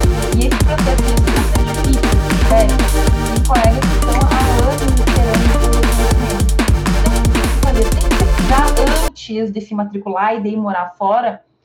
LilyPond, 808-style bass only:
\new Staff \with { instrumentName = "808-style bass" } { \clef bass \time 4/4 \key g \minor \tempo 4 = 158 g,,8 r4 g,,2 r8 | g,,4. g,,8. g,,4.~ g,,16 | g,,8 r4 g,,2 g,8 | g,,4. g,,8. g,,4.~ g,,16 |
g,,8 r4 g,,2 r8 | d,,4. d,,8. d,,4.~ d,,16 | }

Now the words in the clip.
E esse processo ele é super difícil, sério. Tem colegas que estão há anos esperando pelo reconhecimento. Então, o que, que tu tem que fazer? Tu tem que pesquisar antes de se matricular e de ir morar fora,